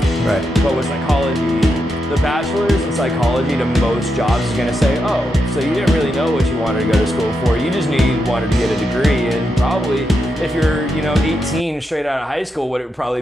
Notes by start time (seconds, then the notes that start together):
0.02 E2 E3 G#3 B3 E4, kick, crash
0.16 closed hi-hat
0.29 E3 G#3 B3 E4, closed hi-hat
0.43 snare, closed hi-hat
0.56 E2 E3 G#3 B3 E4, kick, snare, closed hi-hat
0.69 closed hi-hat
0.82 E3 G#3 B3 E4, closed hi-hat
1.09 E2 E3 G#3 B3 E4, kick, closed hi-hat
1.23 closed hi-hat
1.36 E3 G#3 B3 E4, closed hi-hat
1.49 closed hi-hat
1.62 E2 E3 G#3 B3 E4, kick, snare, closed hi-hat
1.76 closed hi-hat
1.89 E2 E3 G#3 B3 E4, closed hi-hat
2.03 closed hi-hat
2.15 E2 E3 G#3 B3 E4, kick, closed hi-hat
2.42 E2 E3 G#3 B3 E4, closed hi-hat
2.57 snare, closed hi-hat
2.68 E2 E3 G#3 B3 E4, kick, snare, closed hi-hat
2.83 closed hi-hat
2.95 E3 G#3 B3 E4, closed hi-hat
3.10 closed hi-hat
3.22 E2 E3 G#3 B3 E4, kick, closed hi-hat
3.36 closed hi-hat
3.49 E3 G#3 B3 E4, closed hi-hat
3.75 C#2 E3 G#3 B3 E4, kick, snare, closed hi-hat
4.02 E3 G#3 B3 E4, closed hi-hat
4.28 B1 B2 D#3 F#3 B3 D#4, kick, crash
4.42 closed hi-hat
4.55 B2 D#3 F#3 B3 D#4, closed hi-hat
4.69 snare, closed hi-hat
4.82 B1 B2 D#3 F#3 B3 D#4, kick, snare, closed hi-hat
4.96 closed hi-hat
5.08 B2 D#3 F#3 B3 D#4, closed hi-hat
5.34 B1 B2 D#3 F#3 B3 D#4, kick, closed hi-hat
5.48 closed hi-hat
5.60 B2 D#3 F#3 B3 D#4, closed hi-hat
5.75 closed hi-hat
5.86 D#2 B2 D#3 F#3 B3 D#4, kick, snare, closed hi-hat
6.01 closed hi-hat
6.12 E2 E3 G#3 B3 E4, closed hi-hat
6.27 closed hi-hat
6.39 E2 E3 G#3 B3 E4, kick, closed hi-hat
6.66 E2 E3 G#3 B3 E4, closed hi-hat
6.80 snare, closed hi-hat
6.93 E2 E3 G#3 B3 E4, kick, snare, closed hi-hat
7.06 closed hi-hat
7.19 E3 G#3 B3 E4, closed hi-hat
7.33 closed hi-hat
7.46 E2 E3 G#3 B3 E4, kick, closed hi-hat
7.60 closed hi-hat
7.72 E3 G#3 B3 E4, closed hi-hat
7.98 C2 E3 G#3 B3 E4, kick, snare, closed hi-hat
8.24 B1 B2 F#3 B3 D#4, closed hi-hat
8.51 B2 F#3 B3 D#4, kick, crash
8.65 closed hi-hat
8.78 B2 F#3 B3 D#4, closed hi-hat
8.92 snare, closed hi-hat
9.03 B1 B2 F#3 B3 D#4, kick, snare, closed hi-hat
9.18 closed hi-hat
9.30 B2 F#3 B3 D#4, closed hi-hat
9.56 B1 B2 F#3 B3 D#4, kick, closed hi-hat
9.71 closed hi-hat
9.83 B2 F#3 B3 D#4, closed hi-hat
9.97 closed hi-hat
10.10 B1 B2 F#3 B3 D#4, kick, snare, closed hi-hat
10.23 closed hi-hat
10.35 B1 B2 F#3 B3 D#4, closed hi-hat
10.49 closed hi-hat
10.61 F#1 F#2 C#3 F#3 A#3 C#4, kick, closed hi-hat
10.87 F#1 F#2 C#3 F#3 A#3 C#4, closed hi-hat
11.03 closed hi-hat
11.15 F#1 F#2 C#3 F#3 A#3 C#4, kick, snare, closed hi-hat
11.29 closed hi-hat
11.40 F#2 C#3 F#3 A#3 C#4, closed hi-hat
11.55 closed hi-hat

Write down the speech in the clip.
Right. But with psychology, the bachelor's in psychology to most jobs is going to say, oh, so you didn't really know what you wanted to go to school for. You just knew you wanted to get a degree. And probably if you're, you know, 18 straight out of high school, what it probably